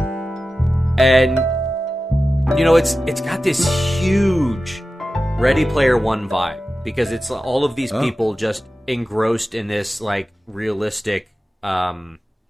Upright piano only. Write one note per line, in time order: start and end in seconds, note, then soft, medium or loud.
0.00 2.43 G3 medium
0.00 2.44 E4 medium
0.00 2.45 A4 medium
0.00 2.46 B4 medium
0.00 2.50 F5 medium
2.47 3.62 C3 medium
2.47 3.62 B3 medium
2.47 3.63 E4 medium
2.47 3.63 F#4 medium
2.47 3.64 D5 medium
3.59 5.47 F3 medium
3.59 5.48 F4 medium
3.64 4.75 A4 medium
3.64 4.76 D5 loud
5.00 5.14 E5 medium
5.00 5.13 C6 medium
5.15 5.37 C5 medium
5.15 5.37 A5 medium
5.38 5.52 A4 medium
5.38 5.74 F5 medium
5.48 8.50 G3 medium
5.48 8.51 E4 medium
5.53 8.53 A4 medium
5.53 8.54 B4 loud
8.54 9.69 C3 medium
8.54 9.70 F#3 medium
8.54 9.69 B3 medium
8.54 9.70 E4 medium
8.58 9.71 D5 medium
9.67 11.54 F3 medium
9.67 11.56 C4 medium
9.72 11.57 A4 medium
9.72 11.58 D5 medium
10.46 10.69 B5 medium
10.71 10.83 A5 medium
10.85 11.20 G5 medium
11.23 11.58 F5 medium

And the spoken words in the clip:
And you know, it's it's got this huge Ready Player 1 vibe because it's all of these Oh. people just engrossed in this like realistic um